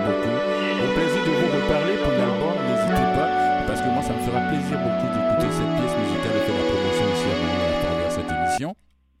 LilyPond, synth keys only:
\new Staff \with { instrumentName = "Synth keys" } { \time 4/4 \key e \dorian \tempo 4 = 84 <g d' fis' a' b'>2. <g d' fis' a' ais' b'>4 | <fis fis' a' cis'' d''>2.~ <fis fis' a' cis'' d''>8 <e d' e' fis' gis'>8~ | <e d' e' fis' gis'>2.~ <e d' e' fis' gis'>8 r8 | }